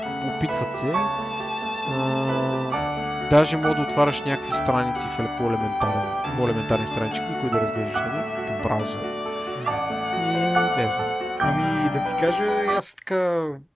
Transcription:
Already playing: grand piano C#2 A3 G4 A4 E5 A5
0.02 grand piano C#3, violin F#5
0.28 grand piano A3
0.48 grand piano E4 B4 B5, violin E5
0.74 grand piano G4
0.94 grand piano C#2 C#5 A5 C#6, violin A5
1.18 grand piano A3
1.40 grand piano G4
1.62 grand piano A3
1.85 grand piano C#3
2.08 grand piano A3
2.28 grand piano E4 B4 B5
2.53 grand piano G4
2.72 grand piano D2 D5 A5 D6, violin F#5
2.97 grand piano A3
3.21 grand piano F#4
3.43 grand piano D4
3.63 grand piano A3 F#5 D6 F#6, violin F#5
3.88 grand piano F#4
4.07 grand piano A4, violin A5
4.32 grand piano F#4
4.51 grand piano D2 E5 E6, violin G5
4.74 grand piano B3
4.95 grand piano G4, violin F#5
5.19 grand piano D4
5.38 grand piano B3, violin G5
5.61 grand piano G4
5.80 grand piano B4 D5 A5 D6
6.03 grand piano G4
6.24 grand piano D2, violin A5
6.47 grand piano A3
6.70 grand piano F#4
6.91 grand piano D4
7.11 grand piano A3, violin F#5
7.34 grand piano F#4
7.52 grand piano A4 E5 E6, violin E5
7.75 grand piano F#4
7.94 grand piano A2 F#5 D6 F#6
8.17 grand piano A3
8.38 grand piano F#4
8.59 grand piano D4
8.80 grand piano A3, violin D5
9.04 grand piano F#4
9.26 grand piano A4
9.47 grand piano F#4
9.66 grand piano A1 D5 A5 D6, violin F#5
9.90 grand piano A3
10.13 grand piano F#4
10.35 grand piano C5
10.55 grand piano A4 F#5 D6 F#6
10.78 grand piano C5
10.99 grand piano A4
11.21 grand piano F#4
11.40 grand piano B1 G5 D6 G6, violin G5
11.63 grand piano G3
11.84 grand piano D4
12.05 grand piano B4
12.27 grand piano G4
12.48 grand piano B4
12.68 grand piano G4 D5 D6

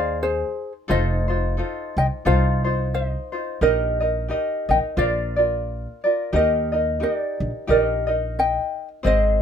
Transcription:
Already playing: upright bass D#2, ukulele D#4 G#4 C5 D5 F5
0.23 ukulele G#4 C5
0.88 upright bass F1, ukulele D#4 F4 A4 C5 D#5
1.28 ukulele D#4 F4 C5
1.57 ukulele D#4 F4 A4 C5
1.97 upright bass C2, ukulele D#5 G5
2.25 upright bass C2, ukulele D#4 F4 A4 C5 F5
2.64 ukulele D#4 F4 C5
2.94 ukulele C5 D#5
3.32 ukulele D#4 F4 C5
3.61 upright bass A#1, ukulele D#4 G4 A#4 D#5
4.00 ukulele D#4 A#4 D#5
4.28 ukulele D#4 G4 A#4 D#5
4.69 upright bass A#1, ukulele D#4 A#4 D#5 G5
4.97 upright bass A#1, ukulele F4 A#4 C5 D5 F5
5.36 ukulele F4 A#4 D5
6.04 ukulele F4 A#4 D5
6.33 upright bass D#2, ukulele D#4 G4 A#4 D#5
6.72 ukulele D#4 A#4 D#5
7.00 ukulele D#4 G4 A#4 D#5
7.14 ukulele D5
7.40 upright bass A#1
7.67 upright bass A#1, ukulele D#4 G4 A#4 D5 D#5
7.82 ukulele D#5
8.07 ukulele D#4 A#4 D#5
8.39 ukulele D#5 G5
9.03 upright bass G#1, ukulele C4 G#4 C5 D#5

